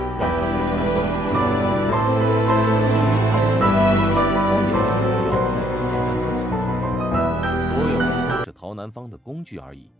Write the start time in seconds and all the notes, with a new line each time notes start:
Already playing: B1 B2 F#3 F#4 G4 B4 G5
0.18 E1 E2 E3 G3 B3 E4 G4 B4 G5 B5
0.39 G3
0.49 D4
0.60 B4
0.76 A3 E4 G4 B4
0.96 B4
1.05 G3
1.14 G3
1.32 G1 G2 B2 F#3 B3 E4 A4 B4 D5 B5 D6
1.50 E4
1.62 G3 B3
1.70 B2
1.89 A1 A2 E3 A3 C4 A4 C5 C6
1.93 E4 C5 A5
2.08 C4
2.20 B4 B5
2.29 A4
2.48 E4 C5 A5 C6
2.67 A4
2.77 D4
2.85 C4
3.05 C3 E3 C4 F#4
3.22 E4
3.31 D3 C5 C6
3.35 E4 C5
3.42 E3
3.59 G1 G2 E3 B3 G4 B4 E5 B5 E6
3.63 G3 E4
3.79 B3
3.89 A3 F#4
3.98 B4
4.15 G3 B3 E4 G4 B4 D5 D6
4.35 B4
4.44 F#3
4.56 B3
4.72 A1 A2 E3 F#3 C4 F#4 A4 C5 A5 C6
4.94 F#3
5.02 A4
5.12 F#4 A4
5.30 B1 B2 D#3 B3 D#4 F#4 B4 C5 F#5 C6
5.52 B3
5.72 F#4
5.90 F#3 D#4 B4 F#5 B5
6.12 F#4
6.21 D#3
6.30 B3
6.50 F#2 F#3 A4 A5
6.64 B4
6.68 D#4 B4 B5
6.79 E3 C5
6.83 C5 C6
6.92 F#2 D#5
6.98 D#5 D#6
7.09 E1 E2 E3 G3 B3 G4 B4 E5
7.13 E3 B3 E5 B5 E6
7.29 B3
7.39 E4 G5
7.43 G5 E6 G6
7.51 G4
7.58 B3
7.70 E3 G3 E4 B4
7.88 B3 G4
7.99 E4 D5 F#5 F#6
8.08 B3
8.15 B3
8.25 B2 D3 G4 G5
8.30 G3 G5 E6 G6